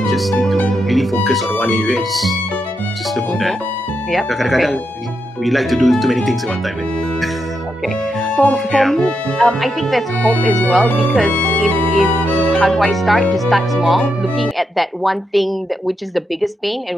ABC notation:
X:1
M:2/4
L:1/16
Q:1/4=108
K:Glyd
V:1 name="Violin"
b2 a2 g2 z2 | [K:A] b2 d'2 c'2 b2 | c'2 d e f2 g2 | a2 b2 a4 |
g6 z2 | e2 a2 g2 f2 | e6 z2 | e2 a2 g2 f2 |
e6 z2 | [K:Bm] f6 d'2 | c'4 b4 | e2 g2 f2 c2 |
B2 B c d2 e2 |]
V:2 name="Violin"
B8 | [K:A] z2 B2 z2 B2 | z2 A2 z2 d2 | z2 c2 z2 d2 |
z2 B2 z2 B2 | E2 A2 G2 F2 | E6 z2 | c2 c2 c2 c2 |
A2 A2 A2 A2 | [K:Bm] F2 E2 B,2 D2 | E2 G2 E2 G2 | E2 G2 F2 E2 |
B,2 D2 C2 D2 |]
V:3 name="Viola"
D, G, B, D B, G, D, G, | [K:A] z2 E2 z2 E2 | z2 F2 z2 E2 | z2 E2 z2 F2 |
z2 E2 E2 F2 | z4 E4 | G2 B6 | c8 |
A2 c2 B2 A2 | [K:Bm] F4 d2 c2 | B2 A2 G2 B2 | c4 ^A4 |
d6 z2 |]
V:4 name="Cello" clef=bass
G,,8 | [K:A] G,,4 G,,4 | F,,4 G,,4 | A,,4 D,,4 |
E,,4 B,,4 | E,,2 A,,2 G,,2 F,,2 | E,,6 z2 | A,,2 A,,2 A,,2 A,,2 |
C,2 C,2 C,2 C,2 | [K:Bm] ^A,,4 B,,4 | E,,8- | E,,4 F,,4 |
B,,6 z2 |]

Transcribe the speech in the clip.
Just need to really focus on one area and s- just look from there. yep. Okay. Kadang-kadang we, we like to do too many things at one time. Eh? Okay. For for Yeah. me, um, I think there's hope as well because if if how do I start? Just start small, looking at that one thing that which is the biggest pain, and